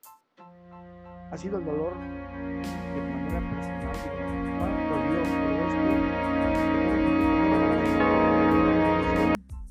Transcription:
0.42 synth drone A#1 F2, cello section F3
1.30 cello section C#4
2.13 cello section A#3
4.54 cello section D#4
7.51 church bells G#2
8.00 church bells G#4

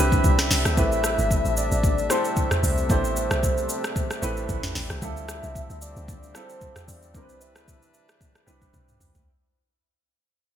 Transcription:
Already playing: log drum bass C2, brass ensemble D3 G3 C4 D4 E5, grand piano C4 D4
0.00 grand piano E4 G4 B4
0.12 kick, shaker
0.24 log drum bass C2, kick, shaker
0.39 cross-stick, snare, shaker
0.51 log drum bass C2, snare, open hi-hat, shaker
0.65 log drum bass D2, cross-stick, shaker
0.77 log drum bass A1, brass ensemble C3 A3, grand piano A3 C4 E4 G4 B4, soft synth lead E5, kick, shaker
0.92 shaker
1.04 cross-stick, shaker
1.19 log drum bass G1, shaker
1.31 kick, shaker
1.45 log drum bass A1, shaker
1.57 soft synth lead D5, shaker
1.72 log drum bass A1, shaker
1.84 kick, shaker
1.98 shaker
2.09 grand piano A3 C4 E4 G4 A4, soft synth lead C5, cross-stick, shaker
2.25 shaker
2.37 kick, shaker
2.51 cross-stick, mid tom, shaker
2.63 log drum bass C2, soft synth lead C5, open hi-hat, shaker
2.78 shaker
2.89 log drum bass A1, grand piano A3 B3 E4 G4 C5, soft synth lead D5, kick, shaker
2.96 grand piano C4
3.04 shaker
3.16 soft synth lead C5, shaker
3.31 log drum bass C2, cross-stick, shaker
3.43 kick, shaker
3.58 shaker
3.69 shaker
3.84 cross-stick, shaker
3.96 kick, shaker
4.11 cross-stick, shaker
4.22 log drum bass A1, grand piano A3 C4 E4 G4 B4, shaker
4.37 shaker
4.49 log drum bass A1, kick, shaker
4.63 snare, mid tom, shaker
4.75 log drum bass A1, snare, open hi-hat, shaker
4.90 log drum bass C2, cross-stick, shaker
5.01 log drum bass D2, brass ensemble D3 F3 G3 C4, grand piano G3 C4 E4 F4 A4, soft synth lead E5, kick, shaker
5.17 shaker
5.29 cross-stick, shaker
5.43 log drum bass C2, shaker
5.55 kick, shaker
5.70 log drum bass D2, shaker
5.82 soft synth lead D5, shaker
5.96 log drum bass D2, shaker
6.08 kick, shaker
6.23 shaker
6.34 grand piano G3 C4 E4 F4 A4, soft synth lead C5, cross-stick, shaker
6.49 shaker
6.61 kick, shaker
6.76 cross-stick, mid tom, shaker
6.88 log drum bass E2, soft synth lead D5, open hi-hat, shaker
7.02 shaker
7.14 log drum bass C2, brass ensemble C3 E3 D4 B4, grand piano G3 C4 D4 E4 A#4, soft synth lead C5, kick, shaker
7.22 grand piano B4
7.29 shaker
7.41 soft synth lead E5, shaker
7.56 log drum bass D2, cross-stick, shaker
7.68 kick, shaker
7.82 shaker
7.94 shaker
8.09 cross-stick, shaker
8.21 kick, shaker
8.35 cross-stick, shaker
8.46 log drum bass C2, grand piano G3 C4 D4 E4 B4, shaker
8.62 kick, shaker
8.74 log drum bass C2, kick, high tom, shaker
8.88 mid tom, shaker
9.00 log drum bass C2, mid tom, open hi-hat, shaker
9.15 log drum bass D2, floor tom, shaker

